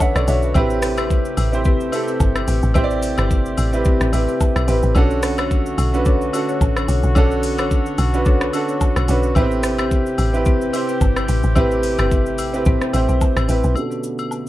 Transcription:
Already playing: D3 A3 C#4 D4 F#4 A4 C#5 A5
0.00 B4 E5 F#5, kick, low woodblock, shaker
0.15 B1 A4 D5, cross-stick, high agogo, shaker
0.28 B1 D4 F#4 A4 C#5 E5, open hi-hat, shaker
0.42 F#4 B4, shaker
0.54 A1 C3 C4 E4 G4 B4, kick, high agogo, shaker
0.70 shaker
0.82 cross-stick, open hi-hat, shaker
0.97 C4 G4 B4, cross-stick, high agogo, shaker
1.10 kick, shaker
1.25 shaker
1.37 A1, open hi-hat, high agogo, shaker
1.52 C4 E4 G4 C5, shaker
1.64 C4 G4 B4, kick, shaker
1.80 shaker
1.92 C4 E4 G4 A4, open hi-hat, high agogo, shaker
2.08 C4 G4 B4, shaker
2.20 G1, kick, low woodblock, shaker
2.36 cross-stick, high agogo, shaker
2.48 A1 C4 G4 B4, open hi-hat, shaker
2.63 A1, shaker
2.74 A1 C4 E4 G4 B4 C5, kick, high agogo, shaker
2.84 D5
2.90 shaker
3.03 open hi-hat, shaker
3.18 G1 C4 G4 B4, cross-stick, high agogo, shaker
3.31 kick, shaker
3.46 shaker
3.57 A1, open hi-hat, high agogo, shaker
3.73 C4 E4 G4 B4, shaker
3.85 C4 G4 B4, kick, shaker
4.01 A1, cross-stick, shaker
4.12 A1 C4 E4 G4 B4, open hi-hat, high agogo, shaker
4.28 C4 G4 B4, shaker
4.40 kick, low woodblock, shaker
4.56 B1, cross-stick, high agogo, shaker
4.68 A1 C4 E4 G4 B4, open hi-hat, shaker
4.83 A1, shaker
4.95 B1 D3 A3 C#4 D4 F#4 A4 C#5, kick, high agogo, shaker
5.11 shaker
5.23 cross-stick, open hi-hat, shaker
5.38 D4 A4 C#5, cross-stick, high agogo, shaker
5.51 kick, shaker
5.66 shaker
5.78 B1, open hi-hat, high agogo, shaker
5.93 C#4 D4 F#4 B4, shaker
6.05 D4 A4 C#5, kick, shaker
6.21 shaker
6.33 C#4 D4 F#4 A4, open hi-hat, high agogo, shaker
6.48 D4 A4 C#5, shaker
6.61 A1, kick, low woodblock, shaker
6.77 cross-stick, high agogo, shaker
6.88 B1 D4 A4 C#5, open hi-hat, shaker
7.03 B1, shaker
7.15 B1 B3 C#4 D4 F#4 A4 C#5, kick, high agogo, shaker
7.31 shaker
7.43 open hi-hat, shaker
7.58 A1 D4 A4 C#5, cross-stick, high agogo, shaker
7.71 kick, shaker
7.86 shaker
7.98 B1, open hi-hat, high agogo, shaker
8.13 C#4 D4 F#4 B4, shaker
8.25 D4 A4 C#5, kick, shaker
8.41 cross-stick, shaker
8.53 C#4 D4 F#4 A4, open hi-hat, high agogo, shaker
8.68 D4 A4 C#5, shaker
8.81 kick, low woodblock, shaker
8.96 B1, cross-stick, high agogo, shaker
9.08 B1 C#4 D4 F#4 A4 B4 C#5, open hi-hat, shaker
9.23 shaker
9.35 A1 C3 B3 C4 E4 G4 B4, kick, high agogo, shaker
9.42 C4
9.51 shaker
9.63 cross-stick, open hi-hat, shaker
9.78 C4 G4 B4, cross-stick, high agogo, shaker
9.91 kick, shaker
10.06 shaker
10.18 A1, open hi-hat, high agogo, shaker
10.33 C4 E4 G4 B4, shaker
10.45 C4 G4 B4, kick, shaker
10.61 shaker
10.73 C4 E4 G4 C5, open hi-hat, high agogo, shaker
10.89 C4 G4 B4, shaker
11.01 G1, kick, low woodblock, shaker
11.16 cross-stick, high agogo, shaker
11.28 A1 C4 G4 B4, open hi-hat, shaker
11.43 A1, shaker
11.55 A1 A3 C4 E4 G4 B4, kick, high agogo, shaker
11.71 shaker
11.83 open hi-hat, shaker
11.98 G1 C4 G4 B4, cross-stick, high agogo, shaker
12.11 kick, shaker
12.26 shaker
12.38 A1, open hi-hat, high agogo, shaker
12.53 C4 E4 G4 B4, shaker
12.65 A1 C4 G4 B4, kick, shaker
12.81 cross-stick, shaker
12.93 A1 C4 E4 G4 C5, open hi-hat, high agogo, shaker
13.09 B1 C4 G4 B4, shaker
13.21 kick, low woodblock, shaker
13.36 A1, cross-stick, high agogo, shaker
13.48 A1 C4 E4 G4 B4, open hi-hat, shaker
13.64 B1, shaker
13.74 B2 D3 A3 B3 C#4 D4 F#4, high agogo, shaker
13.79 A4
13.91 shaker
14.03 shaker
14.19 high agogo, shaker
14.31 low woodblock, shaker

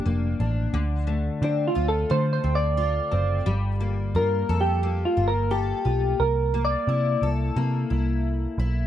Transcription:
Already playing: G2 F3 D4
0.06 F1 A#3
0.40 A1 D4
0.74 D2 D3
1.07 A3
1.42 D3 C4 D4
1.68 F4
1.75 D2 F4
1.88 A4
2.10 D3 A3 C5
2.33 C5
2.44 D2 C4
2.55 D5
2.77 F4
3.11 F#1 C4
3.46 G1 G3
3.80 A#3
4.15 G2 F4 A#4
4.49 F2 A4
4.61 G4
4.83 A#3
5.05 F4
5.17 G1 F4
5.28 A#4
5.51 G4 A4
5.85 B1 F4
6.20 C2 A#4
6.54 A#3
6.65 D5
6.88 C3 E4
7.22 C2 A4
7.56 C3 A#3
7.90 C2 E4
8.58 B1 E4

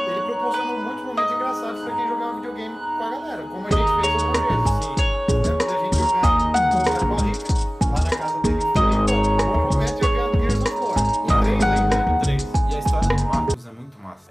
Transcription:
Already playing: G#2 D#3 B3 C#4 D#4 G#4 C#5 F#6
0.24 D#4
0.54 B4
0.87 G#4
1.17 G#2 G#4 D#5
1.82 B3 D#4 G#4
2.44 B3
2.76 D#4
3.39 G#4
3.71 D#2 D#3 G#4 A#4 D#5, kick, open hi-hat, shaker
3.87 open hi-hat
4.03 D#4 C#5, shaker
4.18 open hi-hat, shaker
4.34 C#4 D#4 A#4, cross-stick, open hi-hat, shaker
4.50 A#1
4.65 G#2 G#5, kick, shaker
4.82 open hi-hat, shaker
4.97 C#5, kick, open hi-hat, shaker
5.28 A#1 C#4 G#4, kick, shaker
5.44 D#2, open hi-hat, shaker
5.60 D#4, cross-stick, open hi-hat, shaker
5.68 open hi-hat
5.92 D#2 C#4 D#4 A#4, shaker
5.95 shaker
5.98 shaker
5.99 shaker
6.02 shaker
6.05 shaker
6.07 shaker
6.09 shaker
6.23 D#2 D#3 A#4 D#5 G#5, kick, open hi-hat, shaker
6.40 open hi-hat
6.54 D#4 F#5, mid tom, shaker
6.71 mid tom, open hi-hat, shaker
6.76 shaker
6.80 shaker
6.84 C#4 G#4, cross-stick, open hi-hat, shaker
6.87 D#4 A#4, shaker
6.91 shaker
6.95 shaker
6.99 A#1, shaker
7.17 G#2, kick, shaker
7.34 open hi-hat, shaker
7.40 shaker
7.45 open hi-hat, shaker
7.49 kick, shaker
7.55 shaker
7.58 shaker
7.61 shaker
7.81 A#1 C#4 G#5, kick, shaker
7.96 D#2, open hi-hat, shaker
8.01 shaker
8.05 shaker
8.09 D#4, cross-stick, open hi-hat, shaker
8.13 shaker
8.17 shaker
8.21 shaker
8.25 open hi-hat, shaker
8.44 D#2 C#4 D#4 G#4 A#4, kick, shaker
8.61 shaker
8.75 G#1 G#2 G#4 D#5, kick, open hi-hat, shaker
8.92 open hi-hat
9.07 D#4 C#5, shaker
9.23 open hi-hat, shaker
9.38 B3 D#4 G#4 G#5, cross-stick, open hi-hat, shaker
9.54 D#2
9.70 C#2, kick, shaker
9.87 open hi-hat, shaker
10.01 G#4 C#5, kick, open hi-hat, shaker
10.34 D#2 B3, kick
10.49 G#1, open hi-hat, shaker
10.55 open hi-hat
10.61 open hi-hat
10.65 D#4, cross-stick, open hi-hat, shaker
10.71 open hi-hat
10.76 open hi-hat
10.82 open hi-hat
10.86 open hi-hat
10.89 open hi-hat
10.93 G#1 G#5, open hi-hat
10.97 B3 D#4 G#4, open hi-hat, shaker
11.00 open hi-hat
11.05 open hi-hat
11.09 open hi-hat
11.13 shaker
11.28 G#1 G#2 G#4 D#5, kick, open hi-hat, shaker
11.44 open hi-hat
11.60 D#4 G#4 F#5, mid tom, shaker
11.76 mid tom, open hi-hat, shaker
11.91 B3 D#4 G#4, cross-stick, open hi-hat, shaker
12.07 D#2
12.22 C#2, kick, shaker
12.39 open hi-hat, shaker
12.54 G#5, kick, open hi-hat
12.71 open hi-hat
12.85 B3 G#5, kick, shaker
13.02 F#1, open hi-hat, shaker
13.10 cross-stick
13.18 D#4, open hi-hat, shaker
13.33 D#2, open hi-hat
13.48 B3 D#4 G#4, kick, shaker

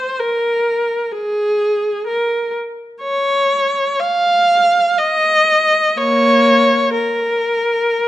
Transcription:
Already playing: C5
0.19 A#4
1.12 G#4
2.07 A#4
3.01 C#5
4.00 F5
4.98 D#5
5.97 A#3 C#5
6.94 A#4

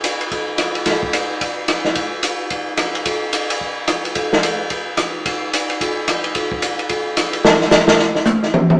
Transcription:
0.04 hi-hat pedal, ride
0.21 ride
0.31 kick, ride
0.58 cross-stick, hi-hat pedal, ride
0.75 ride
0.86 kick, snare, ride
1.03 kick
1.13 hi-hat pedal, ride
1.41 kick, ride
1.68 cross-stick, hi-hat pedal, ride
1.85 snare
1.95 kick, ride
2.23 hi-hat pedal, ride
2.50 kick, ride
2.77 cross-stick, hi-hat pedal, ride
2.95 ride
3.05 kick, ride
3.33 hi-hat pedal, ride
3.50 ride
3.61 kick
3.88 cross-stick, hi-hat pedal, ride
4.05 ride
4.15 kick, ride
4.33 snare
4.43 hi-hat pedal, ride
4.70 kick, ride
4.97 cross-stick, hi-hat pedal, ride
5.26 kick, ride
5.53 hi-hat pedal, ride
5.70 ride
5.81 kick, ride
6.08 cross-stick, hi-hat pedal, ride
6.24 ride
6.35 kick, ride
6.52 kick
6.62 hi-hat pedal, ride
6.79 ride
6.89 kick, ride
7.17 cross-stick, hi-hat pedal, ride
7.33 ride
7.45 snare
7.61 snare
7.71 snare, hi-hat pedal
7.88 snare
7.99 snare
8.15 snare
8.25 hi-hat pedal, high tom
8.43 snare
8.54 mid tom
8.70 mid tom

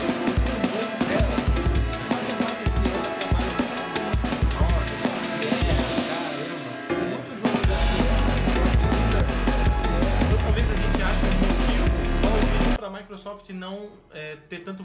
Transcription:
Already playing: F3 A3 C4 D4 E4 E5 E6
0.00 C4 D4 E4 F4, snare, tambourine
0.09 snare, ride, tambourine
0.18 snare
0.27 A3 C4 D4 E5, snare, ride, tambourine
0.37 kick, snare
0.45 snare, ride
0.56 ride
0.64 snare, ride, tambourine
0.74 snare, closed hi-hat
0.81 ride, tambourine
1.01 E3 C4 D4 F4, snare, ride, tambourine
1.06 snare, ride
1.10 snare, ride
1.15 snare, ride
1.19 F3 A3 C4 D4 E4, kick, ride, tambourine
1.29 snare
1.38 snare, ride, tambourine
1.47 kick
1.56 E3 C4 D4 F4, ride, tambourine
1.66 kick
1.74 A3 C#4 E4 F#4 G#4, kick, ride, tambourine, riser
1.93 ride, tambourine
2.11 snare, ride, tambourine
2.21 snare
2.29 ride, tambourine
2.40 snare
2.48 ride, tambourine
2.66 G#3 A3 C#4 E4 F#4 G#4 A4, kick, ride, tambourine
2.76 kick, closed hi-hat
2.85 snare, ride, tambourine
2.95 E4 F#4 G#4 A4, snare
3.04 ride, tambourine
3.21 C#4 E4 F#4 G#5, ride, tambourine
3.31 kick, snare
3.39 snare, ride, tambourine
3.50 closed hi-hat, ride
3.59 snare, ride, tambourine
3.68 snare, closed hi-hat
3.77 ride, tambourine
3.95 G#3 E4 F#4 A4, ride, tambourine
4.05 ride
4.13 A3 C#4 E4 F#4 G#4, kick, ride, tambourine
4.24 snare
4.32 snare, ride, tambourine
4.42 kick
4.51 snare, ride, tambourine
4.60 kick
4.69 F3 A3 C4 D4 E4, kick, ride, tambourine
4.87 ride, tambourine
5.05 snare, ride, tambourine
5.14 snare
5.23 ride, tambourine
5.42 ride, tambourine
5.52 snare
5.61 E3 F3 A3 C4 D4 E4 F4, kick, ride, tambourine
5.71 kick, closed hi-hat
5.79 snare, ride, tambourine
5.89 C4 D4 E4 F4, snare
5.97 snare, ride, tambourine
6.90 E3 C4 D4 F4
7.45 snare
7.54 snare
7.63 F#1 A3 C#4 E4 F#4 G#4, kick, crash, ride, impact
7.82 ride
8.00 snare, ride
8.10 snare
8.19 ride
8.28 snare
8.37 ride
8.47 snare
8.55 A1 G#3 A3 C#4 E4 F#4 G#4 A4, ride
8.65 snare
8.73 kick, ride
8.83 E4 F#4 G#4 A4, kick
8.92 snare, ride
9.02 snare
9.11 F#1 C#4 E4 F#4 G#5, ride
9.20 kick
9.28 snare, ride
9.39 ride
9.47 snare, ride
9.57 snare
9.65 kick, ride
9.84 G#3 E4 F#4 A4, ride
10.02 A3 C#4 E4 F#4 G#4, snare, ride
10.12 snare
10.21 F#2, snare, ride
10.31 kick
10.40 C#2, ride
10.49 kick
10.57 D1 F3 A3 C4 D4 E4, kick, ride
10.77 ride
10.95 snare, ride
11.05 snare
11.13 ride
11.23 snare
11.31 ride
11.42 snare
11.49 F1 E3 F3 A3 C4 D4 E4 F4, snare, ride
11.60 snare, ride
11.69 snare, ride
11.78 C4 D4 E4 F4, snare
11.87 kick, ride
12.04 D1 A3 C4 D4 E5, ride
12.23 snare, ride
12.33 snare
12.42 snare, ride
12.51 snare
12.60 snare, ride
12.64 snare, ride
12.70 snare, ride

